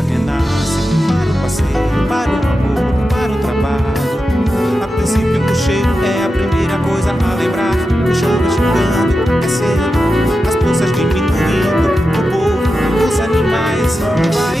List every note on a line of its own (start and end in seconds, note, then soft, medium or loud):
0.10 0.29 A3 medium
0.30 0.48 E4 medium
0.48 0.65 D4 medium
0.67 0.84 E4 medium
0.83 1.00 A3 medium
1.01 1.18 E4 medium
1.19 1.36 F#4 medium
1.36 1.53 C#4 medium
1.54 1.71 G#3 medium
1.73 1.89 E4 medium
1.91 2.08 D4 medium
2.09 2.25 E4 medium
2.25 2.42 D4 medium
2.42 2.60 C#4 medium
2.61 2.78 A3 medium
2.78 2.95 B3 medium
2.95 3.12 A3 medium
3.15 3.31 A4 medium
3.32 3.48 G#4 medium
3.51 3.66 A4 medium
3.66 3.83 A3 medium
3.84 4.00 A4 medium
4.01 4.18 B4 medium
4.19 4.35 C#4 medium
4.36 4.53 A3 medium
4.54 4.71 A4 medium
4.71 4.88 G#4 medium
4.89 5.06 A4 medium
5.07 5.24 A3 medium
5.25 5.42 A4 medium
5.41 5.59 B4 medium
5.60 5.78 C#4 medium
5.78 5.96 B3 medium
5.97 6.14 F#4 medium
6.15 6.32 E4 medium
6.32 6.49 F#4 medium
6.49 6.66 E4 medium
6.66 6.83 D4 medium
6.84 7.01 C#4 medium
7.01 7.18 B3 medium
7.19 7.36 A#3 medium
7.39 7.55 F#4 medium
7.55 7.72 E4 medium
7.73 7.89 F#4 medium
7.89 8.06 A#3 medium
8.07 8.24 F#4 medium
8.24 8.41 G#4 medium
8.41 8.58 E4 medium
8.58 8.75 B3 medium
8.76 8.93 F#4 medium
8.93 9.10 E4 medium
9.12 9.28 F#4 medium
9.28 9.44 B3 medium
9.44 9.61 F#4 medium
9.61 9.78 G#4 medium
9.77 9.95 D4 medium
9.94 10.12 E4 medium
10.12 10.29 F#4 medium
10.28 10.46 G#4 medium
10.46 10.63 A4 medium
10.65 10.81 B3 medium
10.81 10.98 F#4 medium
10.99 11.16 G#4 medium
11.17 11.34 D4 medium
11.35 11.52 D#3 medium
11.54 11.70 F#4 medium
11.73 11.88 E4 medium
11.90 12.05 F#4 medium
12.07 12.23 D#3 medium
12.23 12.39 F#4 medium
12.40 12.56 G#4 medium
12.58 12.74 B3 medium
12.74 12.91 D#3 medium
12.93 13.09 A4 medium
13.10 13.26 G#4 medium
13.28 13.44 A4 medium
13.44 13.61 F#4 medium
13.61 13.77 D#4 medium
13.78 13.95 B3 medium
13.96 14.12 G#3 medium
14.14 14.29 E3 medium
14.33 14.48 G#4 medium
14.50 14.54 F#4 medium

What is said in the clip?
renasce. Para o passeio, para o amor, para o trabalho. A princípio, o cheiro é a primeira coisa a lembrar. O chão enxugando, aquecendo, as poças diminuindo. Os animais, vai